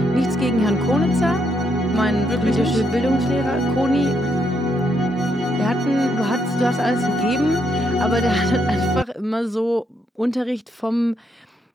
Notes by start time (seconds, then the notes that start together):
Already playing: E2 C#3 F#3 B3 E4 F#4 G#4 F#5
6.01 E2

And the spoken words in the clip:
Nichts gegen Herrn Konitzer, mein Wirklich politische nicht? Bildungslehrer. Koni, wir hatten, du hast, du hast alles gegeben, aber der hat halt einfach immer so Unterricht vom